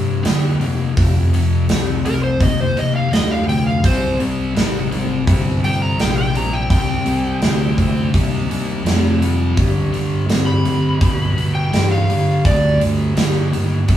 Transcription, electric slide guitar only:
2.06 2.22 A#4 loud
2.24 2.40 C5 medium
2.42 2.58 D#5 medium
2.61 2.76 C5 medium
2.79 2.95 D#5 loud
2.96 3.12 F5 loud
3.13 3.29 D#5 medium
3.31 3.47 F5 medium
3.49 3.65 G5 medium
3.66 3.83 F5 medium
3.85 4.19 C5 medium
5.64 5.81 G5 loud
5.82 5.99 A#5 loud
6.01 6.17 G5 medium
6.18 6.34 G5 medium
6.37 6.53 A#5 medium
6.53 6.70 G5 medium
6.71 8.10 G5 loud
10.46 11.51 B5 medium
11.55 11.90 G5 medium
11.91 12.44 F5 medium
12.46 12.81 D5 loud

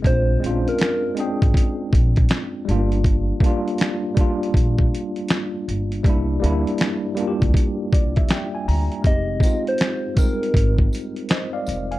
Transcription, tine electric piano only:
0.02 0.36 G#3 medium
0.02 0.37 C4 medium
0.07 0.38 D4 medium
0.07 0.39 F4 medium
0.40 1.05 G#3 medium
0.40 1.06 C4 medium
0.40 0.52 C#4 medium
0.46 1.08 F4 medium
0.50 1.10 D4 medium
1.14 2.36 G#3 medium
1.14 2.37 C4 medium
1.19 2.38 D4 medium
1.19 2.39 G5 medium
2.65 3.30 G3 medium
2.65 2.76 A3 medium
2.69 3.33 D4 medium
2.69 3.33 F4 medium
2.74 3.35 A#3 medium
3.40 4.05 G3 medium
3.40 4.06 A#3 medium
3.40 4.07 D4 medium
3.46 4.08 F4 medium
4.15 5.37 G3 medium
4.15 5.38 A#3 medium
4.19 5.39 D4 medium
4.19 5.40 F4 medium
6.04 6.36 G3 medium
6.04 6.37 A#3 medium
6.08 6.38 D4 medium
6.08 6.39 E4 medium
6.40 7.05 G3 medium
6.40 7.06 A#3 medium
6.44 7.07 D4 medium
6.44 7.08 E4 loud
7.15 8.37 G3 medium
7.15 8.38 A#3 medium
7.15 8.39 D4 medium
7.21 7.27 F4 medium
7.27 8.43 G4 medium
7.93 8.15 D5 medium
8.17 8.29 E5 medium
8.31 8.53 G5 medium
8.55 8.67 G#5 medium
8.68 9.03 A#5 medium
9.02 9.36 G#3 medium
9.02 9.37 C4 medium
9.02 9.38 D#4 medium
9.08 9.39 G4 medium
9.40 10.05 G#3 medium
9.40 10.06 C4 medium
9.44 10.07 D#4 medium
9.44 10.08 F4 medium
10.15 10.24 G3 medium
10.15 11.38 C4 medium
10.15 11.39 D#4 medium
10.21 11.40 G#3 medium
10.21 11.40 A#4 medium
11.30 11.53 C5 medium
11.30 11.53 D#5 medium
11.53 11.89 D5 medium
11.53 11.89 F5 medium
11.91 11.98 F5 soft
11.91 11.98 G#5 medium

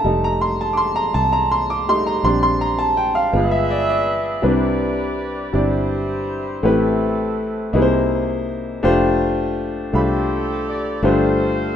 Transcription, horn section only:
3.35 4.41 G#4 medium
3.35 4.41 B4 medium
3.35 4.41 E5 loud
4.45 5.50 G4 medium
4.45 5.50 B4 medium
4.45 5.51 D5 medium
5.55 6.60 E4 medium
5.55 6.60 G4 medium
5.55 6.65 C5 medium
6.66 7.71 C4 medium
6.66 7.71 E4 soft
6.66 7.71 A4 medium
9.95 11.01 G4 medium
9.95 11.00 A4 medium
9.95 10.63 C5 medium
10.68 11.01 D5 medium
11.04 11.75 F4 medium
11.04 11.75 A4 medium
11.04 11.75 C5 medium

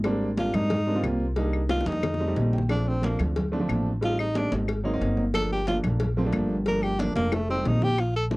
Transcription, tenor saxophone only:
0.39 0.57 F4 medium
0.55 1.04 D#4 loud
1.70 1.89 F4 medium
1.87 2.37 D#4 loud
2.71 2.90 D4 medium
2.88 3.07 C4 medium
3.06 3.21 A#3 medium
4.04 4.19 F4 loud
4.20 4.39 D#4 medium
4.37 4.53 D4 medium
5.35 5.50 A4 loud
5.52 5.67 G4 loud
5.68 5.78 F4 medium
6.68 6.84 A#4 loud
6.83 7.01 G4 loud
6.99 7.15 D4 medium
7.16 7.36 A#3 loud
7.34 7.50 A3 medium
7.50 7.69 C4 medium
7.68 7.85 D#4 medium
7.83 8.02 G4 loud
8.00 8.15 F4 medium
8.16 8.26 A4 loud

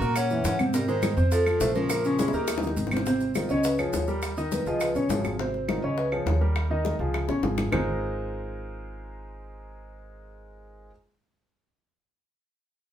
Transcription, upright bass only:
0.01 0.41 A#2 medium
0.44 1.12 G#2 medium
1.17 1.57 F2 medium
1.60 2.28 A#1 medium
2.33 2.74 D#2 medium
2.77 3.44 G#1 medium
3.49 3.90 C#2 medium
3.93 4.61 D#2 medium
4.66 4.93 C#2 medium
4.95 5.09 A#1 medium
5.09 5.77 G#1 medium
5.82 6.23 C#2 medium
6.26 6.94 D#2 medium
6.99 7.26 C#2 medium
7.28 7.42 A#1 medium
7.43 7.69 G#1 medium
7.72 10.90 G#1 medium

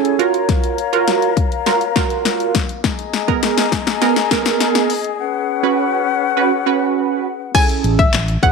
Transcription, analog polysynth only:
0.00 0.19 C#4 loud
0.00 0.19 G#4 medium
0.00 0.19 A4 loud
0.19 0.78 F4 medium
0.19 0.78 F#4 medium
0.19 0.78 A#4 loud
0.93 1.31 F4 loud
0.93 1.31 F#4 medium
0.93 1.31 A#4 loud
1.66 1.80 F4 medium
1.66 1.80 F#4 medium
1.66 1.81 A#4 loud
1.96 2.57 F4 loud
1.96 2.57 F#4 medium
1.96 2.57 A#4 loud
3.28 3.66 B3 loud
3.28 3.66 G#4 medium
3.28 3.66 A#4 loud
4.01 4.15 B3 loud
4.01 4.16 G#4 medium
4.01 4.16 A#4 loud
4.31 4.92 B3 loud
4.31 4.92 G#4 medium
4.31 4.92 A#4 loud
5.63 6.01 C#4 loud
5.63 6.02 F#4 medium
5.63 6.02 B4 loud
6.37 6.51 C#4 loud
6.37 6.51 F#4 medium
6.37 6.51 B4 loud
6.66 7.27 C#4 loud
6.66 7.27 F#4 medium
6.66 7.27 B4 loud
7.55 8.00 C#4 medium
7.55 8.00 E4 medium
7.55 8.00 G#4 medium
7.55 8.00 A4 medium
8.43 8.51 C#4 medium
8.43 8.51 E4 medium
8.43 8.51 G#4 medium
8.43 8.51 B4 medium

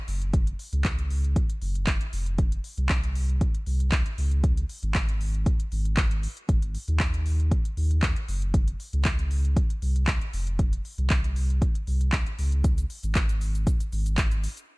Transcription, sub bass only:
0.08 0.54 F#1 loud
0.73 1.36 C#2 medium
1.62 1.98 F#1 loud
2.13 2.59 F1 loud
2.78 3.41 C2 medium
3.66 4.03 C2 medium
4.18 4.65 C#2 loud
4.83 5.47 G#1 medium
5.72 6.27 G#1 loud
6.49 6.77 G#1 loud
6.88 7.52 D#2 medium
7.77 8.14 D#2 medium
8.28 8.75 F#1 loud
8.93 9.57 C#2 medium
9.82 10.19 C2 loud
10.33 10.80 F1 loud
10.98 11.62 C2 medium
11.87 12.24 C2 loud
12.39 12.85 C#2 loud
13.03 13.67 G#1 medium
13.92 14.47 G#1 loud

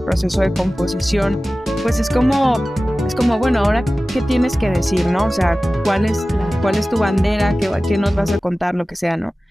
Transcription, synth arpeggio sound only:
1.88 1.96 F#3 medium
1.99 2.07 A3 medium
2.10 2.18 D4 medium
2.21 2.30 F#4 medium
2.32 2.41 F#5 medium
2.43 2.52 A5 medium
2.54 2.63 D6 medium
2.65 2.74 F#6 medium
2.77 2.85 F#3 medium
2.88 2.96 A3 medium
2.99 3.07 D4 medium
3.10 3.18 F#4 medium
3.21 3.29 F#5 medium
3.32 3.40 A5 medium
3.43 3.51 C#6 medium
3.54 3.62 E6 medium
3.65 3.73 E3 medium
3.76 3.84 G#3 medium
3.87 3.95 C#4 medium
3.98 4.06 E4 medium
4.09 4.17 E5 medium
4.20 4.28 G#5 medium
4.31 4.39 C#6 loud
4.42 4.50 E6 medium
4.53 4.61 E3 medium
4.64 4.72 G#3 medium
4.75 4.83 C#4 medium
4.86 4.94 E4 medium
4.97 5.05 E5 medium
5.08 5.16 G#5 medium
5.19 5.27 C#6 medium
5.30 5.38 E6 medium
5.41 5.49 E3 medium
5.52 5.60 G#3 medium
5.63 5.71 B3 medium
5.74 5.82 E4 medium
5.85 5.93 E5 medium
5.96 6.04 G#5 medium
6.07 6.16 B5 loud
6.18 6.27 E6 medium
6.29 6.38 E3 medium
6.41 6.49 G#3 medium
6.52 6.60 B3 medium
6.63 6.71 E4 medium
6.74 6.82 E5 medium
6.85 6.93 G#5 medium
6.96 7.04 B5 medium
7.07 7.15 E6 medium
7.18 7.26 E3 medium
7.29 7.37 G#3 medium
7.40 7.48 B3 medium
7.51 7.59 E4 medium
7.62 7.70 E5 medium
7.73 7.81 G#5 medium
7.84 7.92 B5 medium
7.95 8.03 E6 medium
8.06 8.14 E3 medium
8.17 8.25 G#3 medium
8.28 8.36 B3 medium

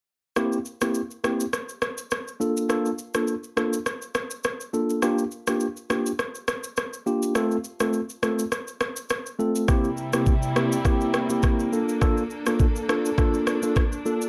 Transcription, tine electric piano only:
0.36 0.57 A#3 medium
0.36 0.57 C4 medium
0.36 0.57 E4 medium
0.36 0.57 G4 loud
0.81 1.00 A#3 medium
0.81 1.00 C4 medium
0.81 1.00 E4 medium
0.81 1.00 G4 medium
1.24 1.44 A#3 medium
1.24 1.44 C4 medium
1.24 1.44 E4 medium
1.24 1.45 G4 medium
2.40 2.67 A#3 medium
2.40 2.67 D4 medium
2.40 2.67 F4 medium
2.40 2.67 A4 medium
2.69 2.90 A#3 medium
2.69 2.90 D4 medium
2.69 2.90 F4 medium
2.69 2.90 A4 loud
3.14 3.33 A#3 medium
3.14 3.33 D4 medium
3.14 3.33 F4 medium
3.14 3.33 A4 medium
3.57 3.77 A#3 medium
3.57 3.77 D4 medium
3.57 3.77 F4 medium
3.57 3.78 A4 medium
4.73 5.00 A#3 medium
4.73 5.00 D4 medium
4.73 5.00 F4 medium
4.73 5.01 A4 medium
5.02 5.23 A#3 medium
5.02 5.23 D4 medium
5.02 5.23 F4 medium
5.02 5.23 G4 loud
5.47 5.66 A#3 medium
5.47 5.66 D4 medium
5.47 5.66 F4 medium
5.47 5.66 G4 medium
5.90 6.10 A#3 medium
5.90 6.10 D4 medium
5.90 6.10 F4 medium
5.90 6.11 G4 medium
7.06 7.33 A#3 medium
7.06 7.33 D4 medium
7.06 7.33 F4 medium
7.06 7.34 G4 medium
7.35 7.56 A3 medium
7.35 7.56 C4 medium
7.35 7.56 F4 medium
7.35 7.56 A4 loud
7.80 7.99 A3 medium
7.80 7.99 C4 medium
7.80 7.99 F4 medium
7.80 7.99 A4 medium
8.22 8.43 A3 medium
8.22 8.43 C4 medium
8.22 8.43 F4 medium
8.22 8.44 A4 medium
9.39 9.66 A3 medium
9.39 9.66 C4 medium
9.39 9.66 F4 medium
9.39 9.66 A4 medium
9.68 9.89 A#3 medium
9.68 9.89 C4 medium
9.68 9.89 E4 medium
9.68 9.89 G4 loud
10.13 10.32 A#3 medium
10.13 10.32 C4 medium
10.13 10.32 E4 medium
10.13 10.32 G4 medium
10.55 10.76 A#3 medium
10.55 10.76 C4 medium
10.55 10.76 E4 medium
10.55 10.77 G4 medium
10.84 11.26 A#3 medium
10.84 11.26 C4 medium
10.84 11.26 E4 medium
10.84 11.26 G4 loud
11.30 11.69 A#3 medium
11.30 11.69 C4 medium
11.30 11.69 E4 medium
11.30 11.69 G4 medium
11.72 11.99 A#3 medium
11.72 11.99 D4 medium
11.72 11.99 F4 medium
11.72 11.99 A4 medium
12.01 12.22 A#3 medium
12.01 12.22 D4 medium
12.01 12.22 F4 medium
12.01 12.22 A4 loud
12.46 12.65 A#3 medium
12.46 12.65 D4 medium
12.46 12.65 F4 medium
12.46 12.65 A4 medium
12.89 13.09 A#3 medium
12.89 13.09 D4 medium
12.89 13.09 F4 medium
12.89 13.10 A4 medium
13.18 13.59 A#3 medium
13.18 13.59 D4 medium
13.18 13.59 F4 medium
13.18 13.59 A4 loud
13.63 13.82 A#3 medium
13.63 13.82 D4 medium
13.63 13.82 F4 medium
13.63 13.82 A4 medium
14.05 14.26 A#3 medium
14.05 14.26 D4 medium
14.05 14.26 F4 medium
14.05 14.26 A4 medium

